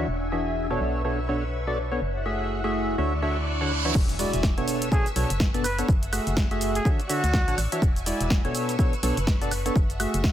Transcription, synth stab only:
0.32 0.67 E3 medium
0.32 0.67 D4 medium
0.32 0.67 F#4 medium
0.32 0.67 G#4 medium
0.32 0.67 E5 medium
0.71 1.02 B2 medium
0.71 1.02 B3 medium
0.71 1.02 D4 medium
0.71 1.02 A4 medium
0.71 1.02 C#5 loud
1.05 1.20 B2 medium
1.05 1.20 B3 medium
1.05 1.20 D4 medium
1.05 1.20 A4 medium
1.05 1.20 C#5 medium
1.29 1.44 B2 medium
1.29 1.44 B3 medium
1.29 1.44 D4 medium
1.29 1.44 A4 medium
1.29 1.44 C#5 medium
1.67 1.78 B2 medium
1.67 1.78 B3 medium
1.67 1.78 D4 medium
1.67 1.78 A4 medium
1.67 1.78 D5 medium
1.92 2.00 B3 medium
1.92 2.00 D4 medium
1.92 2.00 A4 medium
1.92 2.00 C#5 medium
2.26 2.61 A3 medium
2.26 2.61 F#4 medium
2.26 2.61 G#4 medium
2.26 2.61 E5 medium
2.64 2.96 A3 medium
2.64 2.96 F#4 medium
2.64 2.96 G#4 medium
2.64 2.96 E5 loud
2.98 3.13 D3 medium
2.98 3.13 D4 medium
2.98 3.13 F#4 medium
2.98 3.13 C#5 medium
2.98 3.13 E5 medium
3.22 3.37 D3 medium
3.22 3.37 D4 medium
3.22 3.37 F#4 medium
3.22 3.37 C#5 medium
3.22 3.37 E5 medium
3.61 3.72 D3 medium
3.61 3.72 D4 medium
3.61 3.72 F#4 medium
3.61 3.72 C#5 medium
3.61 3.72 F#5 medium
3.85 3.94 E3 medium
3.85 3.94 D4 medium
3.85 3.94 F#4 medium
3.85 3.94 C#5 medium
3.85 3.94 E5 medium
4.19 4.54 G#3 medium
4.19 4.54 E4 medium
4.19 4.54 F#4 medium
4.19 4.54 D5 medium
4.58 4.89 B2 medium
4.58 4.89 B3 medium
4.58 4.89 D4 medium
4.58 4.89 A4 medium
4.58 4.89 C#5 loud
4.92 5.07 B2 medium
4.92 5.07 B3 medium
4.92 5.07 D4 medium
4.92 5.07 A4 medium
4.92 5.07 C#5 loud
5.16 5.31 B2 medium
5.16 5.31 B3 medium
5.16 5.31 D4 medium
5.16 5.31 A4 medium
5.16 5.31 C#5 medium
5.54 5.65 B2 medium
5.54 5.65 B3 medium
5.54 5.65 D4 medium
5.54 5.65 A4 medium
5.54 5.65 D5 medium
5.79 5.87 B3 medium
5.79 5.87 D4 medium
5.79 5.87 A4 medium
5.79 5.87 C#5 medium
6.13 6.48 A3 medium
6.13 6.48 F#4 medium
6.13 6.48 G#4 medium
6.13 6.48 E5 medium
6.51 6.83 A3 medium
6.51 6.83 F#4 medium
6.51 6.83 G#4 medium
6.51 6.83 E5 loud
6.85 7.00 D3 medium
6.85 7.00 D4 medium
6.85 7.00 F#4 medium
6.85 7.00 C#5 medium
6.85 7.00 E5 loud
7.10 7.24 D3 medium
7.10 7.24 D4 medium
7.10 7.24 F#4 medium
7.10 7.24 C#5 medium
7.10 7.24 E5 loud
7.48 7.59 D3 medium
7.48 7.59 D4 medium
7.48 7.59 F#4 medium
7.48 7.59 C#5 medium
7.48 7.59 F#5 medium
7.72 7.81 E3 medium
7.72 7.81 D4 medium
7.72 7.81 F#4 medium
7.72 7.81 C#5 medium
7.72 7.81 E5 medium
8.06 8.41 G#3 medium
8.06 8.41 E4 medium
8.06 8.41 F#4 medium
8.06 8.41 D5 medium
8.45 8.76 B2 medium
8.45 8.76 B3 medium
8.45 8.76 D4 medium
8.45 8.76 A4 medium
8.45 8.76 C#5 loud
8.79 8.94 B2 medium
8.79 8.94 B3 medium
8.79 8.94 D4 medium
8.79 8.94 A4 medium
8.79 8.94 C#5 loud
9.03 9.18 B2 medium
9.03 9.18 B3 medium
9.03 9.18 D4 medium
9.03 9.18 A4 medium
9.03 9.18 C#5 medium
9.41 9.52 B2 medium
9.41 9.52 B3 medium
9.41 9.52 D4 medium
9.41 9.52 A4 medium
9.41 9.52 D5 medium
9.66 9.74 B3 medium
9.66 9.74 D4 medium
9.66 9.74 A4 medium
9.66 9.74 C#5 medium
10.00 10.32 A3 medium
10.00 10.32 F#4 medium
10.00 10.32 G#4 medium
10.00 10.32 E5 medium

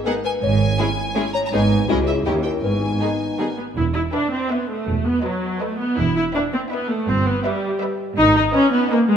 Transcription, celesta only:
0.06 0.23 A#4 medium
0.25 0.41 B4 medium
0.43 1.31 C#5 medium
1.35 1.52 C#5 medium
1.53 1.87 B4 medium
1.88 2.06 F#4 medium
2.07 2.25 G#4 soft
2.26 2.43 G4 medium
2.46 2.63 A#4 soft
2.64 3.54 B4 soft

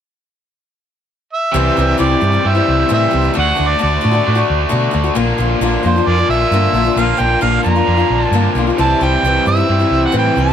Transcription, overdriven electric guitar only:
1.52 2.42 C3 medium
1.52 2.43 E3 medium
1.52 2.43 G3 medium
1.52 2.44 C4 medium
1.52 2.44 G4 medium
2.43 3.33 C3 medium
2.43 3.33 E3 medium
2.43 3.34 G3 medium
2.43 3.34 C4 medium
2.43 3.35 G4 medium
3.33 4.23 D3 medium
3.33 4.24 A3 medium
3.33 4.27 D4 medium
3.33 4.25 F#4 medium
4.24 5.14 D3 medium
4.24 5.15 A3 medium
4.24 5.16 D4 medium
4.24 5.16 F#4 medium
5.14 6.05 A#2 medium
5.14 6.05 D3 medium
5.14 6.07 A#3 medium
5.14 6.08 D4 medium
5.14 6.09 F4 medium
6.05 6.95 A#2 medium
6.05 6.95 D3 medium
6.05 6.96 A#3 medium
6.05 6.96 D4 medium
6.05 6.97 F4 medium
6.96 7.83 A#2 medium
6.96 7.85 D3 medium
6.96 7.85 A#3 medium
6.96 7.86 D4 medium
6.96 7.87 F4 medium
7.85 8.75 A#2 medium
7.85 8.76 D3 medium
7.85 8.76 A#3 medium
7.85 8.76 D4 medium
7.85 8.77 F4 medium
8.76 9.65 C3 medium
8.76 9.66 E3 medium
8.76 9.67 G3 medium
8.76 9.67 C4 medium
8.76 9.68 E4 medium
9.66 10.52 C3 medium
9.66 10.52 E3 medium
9.66 10.52 G3 medium
9.66 10.52 C4 medium
9.66 10.52 E4 medium

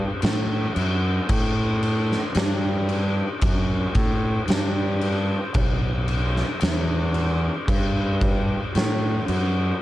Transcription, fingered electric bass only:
0.23 0.66 A2 medium
0.76 1.19 F#2 medium
1.29 2.15 A2 loud
2.35 3.21 G2 medium
3.42 3.85 F#2 loud
3.95 4.38 A2 loud
4.48 5.34 G2 loud
5.55 6.41 B1 loud
6.62 7.48 E2 medium
7.68 8.54 G2 medium
8.75 9.18 A2 loud
9.28 9.71 F#2 medium

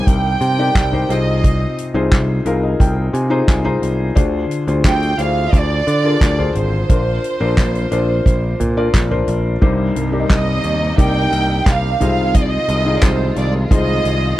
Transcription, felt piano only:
0.00 1.11 G2 medium
0.00 0.42 G3 medium
0.00 0.59 D#4 medium
0.00 0.59 G4 medium
0.00 0.59 A#4 medium
0.00 0.93 C5 medium
0.59 0.86 D#4 medium
0.59 0.86 G4 medium
0.59 0.86 A#4 medium
0.59 0.86 D5 medium
0.93 1.08 D#4 medium
0.93 1.10 G4 medium
0.93 1.10 A#4 medium
0.93 1.09 C5 medium
1.09 2.08 C3 medium
1.09 1.78 D#4 medium
1.09 1.78 F4 medium
1.09 1.79 G#4 medium
1.09 1.79 C5 medium
1.94 2.36 D#4 medium
1.94 2.36 F4 medium
1.94 2.36 G#4 medium
1.94 2.36 C5 medium
2.45 3.15 D#4 medium
2.45 3.15 F4 medium
2.45 3.15 G#4 medium
2.45 3.15 A#4 medium
2.45 2.62 F5 medium
2.63 2.79 D#5 medium
2.80 3.12 G5 medium
3.14 3.30 G#5 medium
3.30 3.58 D#4 medium
3.30 3.58 F4 medium
3.30 3.58 G#4 medium
3.30 3.59 C5 medium
3.30 3.46 A#5 medium
3.47 3.64 G#5 medium
3.64 4.06 D#4 medium
3.64 4.06 F4 medium
3.64 4.06 G#4 medium
3.64 4.06 C5 medium
3.64 4.12 A#5 medium
4.15 5.14 D3 medium
4.15 4.57 D4 medium
4.15 4.57 F4 medium
4.15 4.57 G#4 medium
4.15 4.57 C5 medium
4.67 5.09 D4 medium
4.67 5.09 F4 medium
4.67 5.09 G#4 medium
4.67 5.09 C5 medium
5.19 5.88 D4 medium
5.19 5.25 E4 soft
5.19 5.88 G#4 medium
5.19 5.88 C5 medium
5.25 5.91 F4 medium
6.03 6.31 D4 medium
6.03 6.31 F4 medium
6.03 6.32 G#4 medium
6.03 6.32 A#4 medium
6.38 6.79 D4 medium
6.38 6.79 F4 medium
6.38 6.79 G#4 medium
6.38 6.80 C5 medium
6.89 7.30 D4 medium
6.89 7.31 F4 medium
6.89 7.31 A#4 medium
6.89 7.31 C5 medium
7.40 7.81 D4 medium
7.40 7.82 F4 medium
7.40 7.82 A#4 medium
7.40 7.82 C5 medium
7.91 8.60 D4 medium
7.91 8.60 F4 medium
7.91 8.61 A#4 medium
7.91 8.60 C5 medium
8.77 9.04 D4 medium
8.77 9.04 F4 medium
8.77 9.04 A#4 medium
8.77 9.05 D5 medium
9.10 9.52 D4 medium
9.10 9.52 F4 medium
9.10 9.52 A#4 medium
9.10 9.52 C5 medium
9.61 10.60 G2 medium
9.61 10.03 D#4 medium
9.61 10.03 G4 medium
9.61 10.03 A#4 medium
9.61 10.03 C5 medium
10.12 10.82 D#4 medium
10.12 10.82 G4 medium
10.12 10.82 A#4 medium
10.12 10.20 D5 medium
10.20 10.85 D#5 medium
10.97 11.99 D#4 medium
10.97 12.00 G4 medium
10.97 12.00 A#4 medium
10.97 12.01 D5 medium
12.00 12.99 C3 medium
12.00 12.69 D#4 medium
12.00 12.69 F4 medium
12.00 12.70 G#4 medium
12.00 12.70 C5 medium
12.86 13.55 D#4 medium
12.86 13.55 F4 medium
12.86 13.55 G#4 medium
12.86 13.55 D#5 medium
13.70 14.40 D#4 medium
13.70 14.40 F4 medium
13.70 14.40 G#4 medium
13.70 14.40 C5 medium

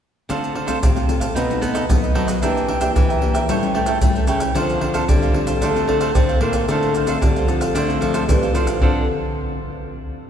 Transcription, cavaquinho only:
0.29 0.53 D4 medium
0.29 0.54 A4 medium
0.29 0.54 C5 medium
0.29 0.54 F5 medium
0.54 0.65 D4 soft
0.54 0.66 A4 soft
0.54 0.66 C5 soft
0.54 0.66 F5 soft
0.66 0.77 D4 medium
0.66 0.77 A4 medium
0.66 0.77 C5 medium
0.66 0.77 F5 medium
0.96 1.20 A4 soft
0.96 1.20 C5 soft
0.96 1.19 F5 soft
1.20 1.34 A4 soft
1.20 1.34 C5 soft
1.20 1.34 F5 soft
1.35 1.60 D#4 medium
1.35 1.60 A4 medium
1.35 1.61 B4 medium
1.35 1.61 D#5 medium
1.61 1.72 D#4 soft
1.61 1.73 A4 soft
1.61 1.74 B4 soft
1.61 1.74 D#5 medium
1.74 1.84 D#4 medium
1.74 1.84 A4 medium
1.74 1.84 B4 medium
1.74 1.84 D#5 medium
2.02 2.14 A4 soft
2.02 2.14 B4 soft
2.02 2.15 D#5 soft
2.14 2.27 D#4 medium
2.14 2.27 A4 medium
2.14 2.26 B4 medium
2.14 2.26 D#5 medium
2.27 2.41 A4 soft
2.27 2.41 B4 soft
2.27 2.40 D#5 soft
2.42 2.67 D4 medium
2.42 2.67 A#4 medium
2.42 2.68 E5 medium
2.42 2.68 G5 medium
2.68 2.79 D4 soft
2.68 2.80 A#4 soft
2.68 2.80 E5 soft
2.68 2.80 G5 soft
2.80 2.90 D4 medium
2.80 2.91 A#4 medium
2.80 2.91 E5 medium
2.80 2.91 G5 medium
3.09 3.34 A#4 soft
3.09 3.33 E5 soft
3.09 3.32 G5 soft
3.33 3.48 A#4 soft
3.33 3.47 E5 soft
3.33 3.47 G5 soft
3.49 3.74 E4 medium
3.49 3.74 A4 medium
3.49 3.75 C#5 medium
3.49 3.75 G5 medium
3.75 3.86 E4 soft
3.75 3.86 A4 soft
3.75 3.87 C#5 soft
3.75 3.87 G5 medium
3.87 3.97 E4 medium
3.87 3.97 A4 medium
3.87 3.97 C#5 medium
3.87 3.97 G5 medium
4.15 4.27 A4 soft
4.15 4.27 C#5 soft
4.15 4.28 G5 soft
4.28 4.40 E4 medium
4.28 4.41 A4 medium
4.28 4.40 C#5 medium
4.28 4.39 G5 medium
4.40 4.54 A4 soft
4.40 4.54 C#5 soft
4.40 4.54 G5 soft
4.55 4.79 D4 medium
4.55 4.80 A4 medium
4.55 4.81 C5 medium
4.55 4.81 F5 medium
4.81 4.92 D4 soft
4.81 4.93 A4 soft
4.81 4.93 C5 soft
4.81 4.93 F5 soft
4.93 5.03 D4 medium
4.93 5.04 A4 medium
4.93 5.04 C5 medium
4.93 5.04 F5 medium
5.22 5.47 A4 soft
5.22 5.46 C5 soft
5.22 5.46 F5 soft
5.47 5.61 A4 soft
5.47 5.60 C5 soft
5.47 5.60 F5 soft
5.62 5.87 D4 medium
5.62 5.87 A4 medium
5.62 5.88 C5 medium
5.62 5.88 F5 medium
5.88 5.99 D4 soft
5.88 6.00 A4 soft
5.88 5.99 C5 soft
5.88 6.00 F5 soft
6.00 6.10 D4 medium
6.00 6.10 A4 medium
6.00 6.10 C5 medium
6.00 6.10 F5 medium
6.29 6.40 A4 soft
6.29 6.41 C5 soft
6.29 6.41 F5 soft
6.41 6.54 D4 medium
6.41 6.54 A4 medium
6.41 6.54 C5 medium
6.41 6.53 F5 medium
6.54 6.68 A4 soft
6.54 6.67 C5 soft
6.54 6.67 F5 soft
6.70 6.94 D4 medium
6.70 6.94 A4 medium
6.70 6.95 C5 medium
6.70 6.95 F5 medium
6.95 7.07 D4 soft
6.95 7.07 A4 soft
6.95 7.07 C5 soft
6.95 7.07 F5 soft
7.08 7.17 D4 medium
7.08 7.17 A4 medium
7.08 7.17 C5 medium
7.08 7.17 F5 medium
7.36 7.61 A4 soft
7.36 7.61 C5 soft
7.36 7.60 F5 soft
7.61 7.74 A4 soft
7.61 7.74 C5 soft
7.61 7.73 F5 soft
7.75 8.00 D4 medium
7.75 8.00 A4 medium
7.75 8.01 C5 medium
7.75 8.01 F5 medium
8.01 8.12 D4 soft
8.01 8.13 A4 soft
8.01 8.13 C5 soft
8.01 8.13 F5 soft
8.13 8.23 D4 medium
8.13 8.23 A4 medium
8.13 8.24 C5 medium
8.13 8.24 F5 medium
8.42 8.54 A4 soft
8.42 8.54 C5 soft
8.42 8.54 F5 soft
8.54 8.67 D4 medium
8.54 8.67 A4 medium
8.54 8.67 C5 medium
8.54 8.66 F5 medium
8.68 8.81 A4 soft
8.68 8.81 C5 soft
8.68 8.80 F5 soft
8.81 9.03 D4 medium
8.81 9.03 A4 medium
8.81 9.03 C5 medium
8.81 9.04 F5 medium

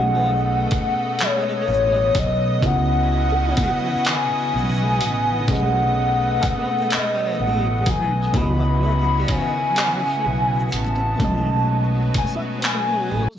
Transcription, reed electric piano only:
0.00 2.57 B2 medium
0.00 2.58 A3 medium
0.00 2.59 C#4 medium
0.00 2.60 G#4 medium
0.00 2.61 D#5 medium
2.60 5.43 C#3 medium
2.60 5.44 B3 medium
2.60 5.45 E4 medium
2.65 5.46 F#4 medium
2.65 5.47 D#5 medium
5.46 8.29 B2 medium
5.46 8.29 A3 medium
5.46 8.30 C#4 medium
5.51 8.31 G#4 medium
5.51 8.32 D#5 medium
8.31 11.14 C#3 medium
8.31 11.15 B3 medium
8.31 11.16 E4 medium
8.37 11.17 F#4 medium
8.37 11.18 D#5 medium
11.17 13.29 B2 medium
11.17 13.29 A3 medium
11.17 13.29 C#4 medium
11.22 13.29 G#3 medium
11.22 13.29 D#5 medium

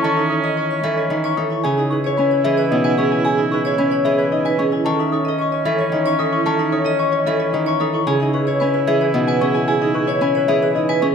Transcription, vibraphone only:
0.04 0.21 A4 medium
0.17 0.34 D#4 medium
0.30 0.48 A4 medium
0.44 0.61 D#5 medium
0.57 0.75 C#5 medium
0.71 0.88 D#5 medium
0.84 1.01 A4 medium
0.98 1.15 D#5 medium
1.11 1.28 D#4 medium
1.24 1.41 C#5 medium
1.37 1.55 A4 medium
1.50 1.68 E4 medium
1.64 1.81 G#4 medium
1.78 1.95 D#4 medium
1.91 2.08 G#4 medium
2.04 2.22 C#5 medium
2.17 2.35 B4 medium
2.31 2.49 C#5 medium
2.45 2.62 G#4 medium
2.57 2.75 C#5 medium
2.71 2.89 D#4 medium
2.84 3.02 B4 loud
2.98 3.15 G#4 medium
3.12 3.29 E4 medium
3.25 3.42 G#4 loud
3.38 3.56 D#4 medium
3.52 3.69 G#4 medium
3.65 3.83 C#5 medium
3.78 3.96 B4 medium
3.91 4.09 C#5 medium
4.05 4.23 G#4 medium
4.19 4.36 C#5 medium
4.32 4.50 D#4 medium
4.46 4.63 B4 loud
4.59 4.76 G#4 medium
4.72 4.90 E4 medium
4.86 5.03 A4 medium
4.99 5.16 D#4 medium
5.13 5.30 A4 medium
5.25 5.43 D#5 medium
5.39 5.56 C#5 medium
5.52 5.70 D#5 medium
5.66 5.83 A4 loud
5.79 5.97 D#5 medium
5.92 6.10 D#4 medium
6.06 6.23 C#5 loud
6.19 6.37 A4 medium
6.33 6.50 E4 medium
6.46 6.64 A4 loud
6.59 6.77 D#4 medium
6.73 6.90 A4 medium
6.86 7.04 D#5 loud
6.99 7.17 C#5 medium
7.13 7.31 D#5 medium
7.27 7.44 A4 loud
7.40 7.57 D#5 medium
7.53 7.71 D#4 medium
7.66 7.84 C#5 loud
7.80 7.98 A4 medium
7.94 8.11 E4 medium
8.07 8.24 G#4 loud
8.20 8.38 D#4 medium
8.34 8.51 G#4 medium
8.47 8.65 C#5 medium
8.60 8.78 B4 medium
8.74 8.91 C#5 medium
8.88 9.05 G#4 loud
9.01 9.18 C#5 medium
9.15 9.32 D#4 medium
9.29 9.45 B4 loud
9.42 9.59 G#4 medium
9.55 9.72 E4 medium
9.68 9.85 G#4 medium
9.82 9.99 D#4 medium
9.96 10.12 G#4 medium
10.09 10.26 C#5 loud
10.21 10.39 B4 medium
10.35 10.52 C#5 medium
10.49 10.66 G#4 loud
10.62 10.79 C#5 medium
10.76 10.93 D#4 medium
10.89 11.06 B4 loud
11.02 11.14 G#4 medium

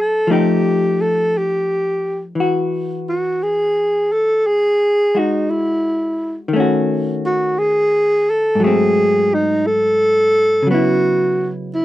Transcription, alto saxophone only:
0.01 0.33 A4 medium
0.32 1.03 G4 medium
1.02 1.39 A4 medium
1.38 2.22 G4 medium
3.09 3.45 F#4 medium
3.43 4.14 G#4 medium
4.12 4.48 A4 medium
4.47 5.20 G#4 medium
5.19 5.51 D#4 medium
5.50 6.36 E4 medium
7.26 7.60 F#4 medium
7.58 8.32 G#4 medium
8.30 8.65 A4 medium
8.63 9.36 G#4 loud
9.34 9.68 D#4 medium
9.67 10.68 A4 medium
10.71 11.50 F#4 medium
11.74 11.84 E4 medium

